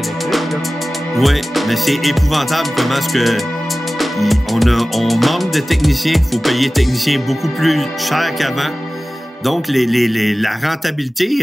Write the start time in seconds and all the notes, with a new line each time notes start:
Already playing: E3 B3 D4 B4
0.03 cabasa
0.21 closed hi-hat, cabasa
0.33 snare, closed hi-hat, cabasa
0.51 closed hi-hat
0.65 cabasa
0.81 closed hi-hat, cabasa
0.95 closed hi-hat, cabasa
1.25 kick, cabasa
1.43 closed hi-hat, cabasa
1.56 snare, closed hi-hat, cabasa
1.87 cabasa
2.04 closed hi-hat, cabasa
2.17 kick, cabasa
2.34 closed hi-hat
2.48 cabasa
2.65 closed hi-hat, cabasa
2.78 snare, closed hi-hat, cabasa
2.96 closed hi-hat
3.09 cabasa
3.26 closed hi-hat, cabasa
3.39 closed hi-hat, cabasa
3.70 cabasa
3.87 closed hi-hat, cabasa
4.00 snare, closed hi-hat, cabasa
4.31 kick, cabasa
4.49 closed hi-hat, cabasa
4.61 kick, closed hi-hat, cabasa
4.79 closed hi-hat
4.93 cabasa
5.10 closed hi-hat, cabasa
5.23 snare, closed hi-hat, cabasa
5.41 closed hi-hat
5.53 cabasa
5.71 kick, closed hi-hat, cabasa
5.74 closed hi-hat
5.80 closed hi-hat
5.84 kick, closed hi-hat, cabasa
6.02 closed hi-hat
6.14 kick, cabasa
6.32 closed hi-hat, cabasa
6.45 snare, closed hi-hat, cabasa
6.63 closed hi-hat
6.75 E3 B3 D4 G4, kick, crash, cabasa
6.94 cabasa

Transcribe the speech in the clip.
électriques, là. Oui, mais c'est épouvantable comment est-ce que on, a, on manque de techniciens. Il faut payer techniciens beaucoup plus cher qu'avant. Donc, les, les, la rentabilité